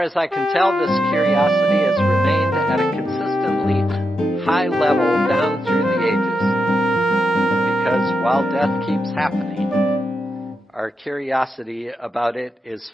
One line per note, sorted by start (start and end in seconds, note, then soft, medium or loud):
0.32 0.62 G4 medium
0.61 0.86 F4 medium
0.86 1.39 A#2 medium
0.86 1.23 G3 medium
0.86 1.24 C4 medium
0.86 1.24 D4 medium
0.86 1.14 C5 medium
1.13 1.99 D5 loud
1.25 1.64 G3 medium
1.25 1.64 C4 medium
1.25 1.64 D4 medium
1.40 1.93 F3 medium
1.67 1.85 G3 medium
1.67 1.85 C4 soft
1.67 1.85 D4 medium
1.96 2.49 G2 medium
1.96 2.20 F3 medium
1.96 2.20 A#3 medium
1.96 2.21 C4 medium
1.96 2.51 C5 medium
2.24 2.61 F3 medium
2.24 2.61 A#3 medium
2.24 2.62 C4 medium
2.51 3.04 D3 medium
2.51 2.77 A#4 medium
2.67 2.90 F3 medium
2.67 2.90 A#3 medium
2.67 2.90 C4 medium
2.77 2.90 A4 medium
2.92 3.44 A#3 medium
2.92 3.44 D#4 medium
2.92 3.44 G4 medium
3.07 3.60 C3 medium
3.07 3.86 G4 medium
3.47 3.85 A#3 medium
3.47 3.85 D#4 medium
3.47 3.86 G4 medium
3.63 4.15 G2 medium
3.89 4.13 A#3 soft
3.89 4.13 D#4 soft
3.89 4.13 G4 medium
4.18 4.71 F3 medium
4.18 4.34 C4 medium
4.18 4.34 D#4 medium
4.18 4.35 A4 medium
4.45 4.71 C4 medium
4.45 4.72 D#4 medium
4.45 4.72 A4 medium
4.72 5.26 C3 medium
4.72 4.99 G4 medium
4.88 5.11 C4 medium
4.88 5.11 D#4 medium
4.88 5.11 A4 medium
4.98 5.28 F4 medium
5.13 5.65 G3 medium
5.13 5.65 C4 medium
5.13 5.65 D4 medium
5.27 5.81 A#2 medium
5.27 5.41 C5 loud
5.42 5.54 A4 medium
5.66 6.06 G3 medium
5.66 6.06 C4 medium
5.66 6.06 D4 medium
5.66 5.84 A#4 medium
5.83 6.37 F3 medium
5.83 5.99 C5 loud
5.97 6.07 A#4 medium
6.08 6.27 G3 medium
6.08 6.28 C4 medium
6.08 6.28 D4 medium
6.08 9.10 A#4 medium
6.40 6.92 A#2 medium
6.40 6.63 G3 medium
6.40 6.63 C4 medium
6.40 6.63 D4 medium
6.67 6.93 G3 medium
6.67 6.93 C4 medium
6.67 6.93 D4 medium
6.96 7.48 F3 medium
7.10 7.32 G3 medium
7.10 7.33 C4 medium
7.10 7.33 D4 medium
7.34 7.45 G3 medium
7.34 7.45 C4 medium
7.34 7.45 D4 medium
7.50 8.03 A#2 medium
7.50 7.87 G3 medium
7.50 7.87 C4 medium
7.50 7.87 D4 medium
7.91 8.28 G3 medium
7.91 8.28 C4 medium
7.91 8.28 D4 medium
8.06 8.58 F3 medium
8.32 8.56 G3 medium
8.32 8.56 C4 medium
8.32 8.56 D4 medium
8.61 9.14 A#2 medium
8.61 8.77 G3 medium
8.61 8.77 C4 medium
8.61 8.78 D4 medium
8.88 9.25 G3 medium
8.88 9.25 C4 soft
8.88 9.26 D4 medium
9.17 9.69 F3 medium
9.31 9.54 G3 medium
9.31 9.54 C4 medium
9.31 9.54 D4 medium
9.56 9.72 G3 medium
9.56 9.72 C4 medium
9.56 9.73 D4 medium
9.72 10.50 A#2 medium
9.72 10.50 G3 medium
9.72 10.50 C4 medium
9.72 10.50 D4 medium
9.72 9.97 D5 medium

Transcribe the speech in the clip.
as I can tell, this curiosity has remained at a consistently high level down through the ages. Because while death keeps happening, our curiosity about it is